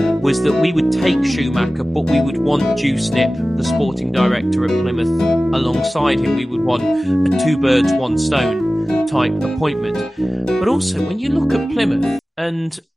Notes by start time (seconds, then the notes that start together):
Already playing: G#1 E4
0.22 B1 F#4
0.48 G#3 B3 E4
0.74 B1 D#4
1.01 F#3 B3 C#4 D#4
1.27 D#2 C4
1.32 B3
1.54 F#3 B3 D#4
1.58 F#4
1.79 E2
2.07 G#3 B3 C4 E4
2.13 B3
2.32 B1 F4
2.36 E4
2.59 G#3 B3 E4 G#4
2.83 A1 A3
3.12 A3 B3 C#4 E4
3.36 E2 A3
3.64 A3 B3 C#4 E4
3.88 B1
4.16 F#3 A3 B3 D#4
4.40 F#2 D#4
4.68 F#3 B3 D#4 F#4
4.93 E2 E4
5.19 G#3 B3 E4
5.45 D#2
5.73 G#3 B3 E4
5.99 C#2 E4
6.25 G#3 C#4 E4 G#4
6.51 G#1 E4
6.79 G#3 C#4 D#4 E4
7.03 F#2 C#4
7.31 A3 B3 C#4 F#4
7.54 E2 C#4
7.84 A3 C#4 F#4
8.07 D#2 D#4
8.35 A3 D#4 F#4
8.60 A1 E4
8.87 A3 D#4 F#4
9.10 G#1 D#4
9.39 C4 D#4 G#4
9.63 A#1 G#4
9.94 C4 D#4 G#4
10.17 B1 D#4
10.46 B3 D#4 F#4
10.69 F#2 E4
10.98 B3 D#4 F#4
11.22 D#2 C#4
11.50 A#3 C4 D#4 G4
11.70 D#4
11.76 A#1 C#4
12.02 A#3 D#4 G4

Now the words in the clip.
was that we would take Schumacher, but we would want Dewsnip, the sporting director at Plymouth, alongside him. We would want a two birds, one stone type appointment. But also, when you look at Plymouth, and